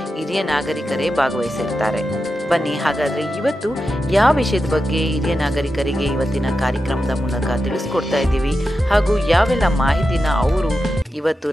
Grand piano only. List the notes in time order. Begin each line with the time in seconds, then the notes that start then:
Already playing: G3 C4 D4 F4 G4 A4
0.33 G3 C4 D4 F4 G4
0.87 G3 C4 D4 F4 A4
1.57 G3 C4 D4 F4 C5
1.69 G3 C4 D4 F4 A4
2.11 G3 C4 D4 F4 A4
2.51 G3 C4 D4 F4 F#4
2.60 G4
3.05 G3 C4 D4 F4 A4
3.75 G3 C4 D4 F4 A4
3.87 G3 C4 D4 E4 B4
4.29 G3 C4 D4 E4 A4
4.69 G3 C4 D4 E4 A4
5.23 G3 C4 D4 E4 A4
5.93 G3 C4 D4 E4 D5
6.05 G3 C4 D4 E4 B4
6.47 G3 C4 D4 E4 B4
6.87 G3 C4 D4 E4 A#4
6.97 B4
7.42 G3 C4 D4 E4 D5
7.69 G3 C4 C#4 E4 A#4
8.11 G3 C4 C#4 E4 A#4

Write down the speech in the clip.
ಹಿರಿಯ ನಾಗರಿಕರೇ ಭಾಗವಹಿಸಿರ್ತಾರೆ. ಬನ್ನಿ. ಹಾಗಾದ್ರೆ ಇವತ್ತು ಯಾವ ವಿಷಯದ ಬಗ್ಗೆ ಹಿರಿಯ ನಾಗರಿಕರಿಗೆ ಇವತ್ತಿನ ಕಾರ್ಯಕ್ರಮದ ಮೂಲಕ ತಿಳಿಸ್ಕೊಡ್ತಾ ಇದ್ದೀವಿ? ಹಾಗೂ ಯಾವೆಲ್ಲ ಮಾಹಿತಿನ ಅವರು ಇವತ್ತು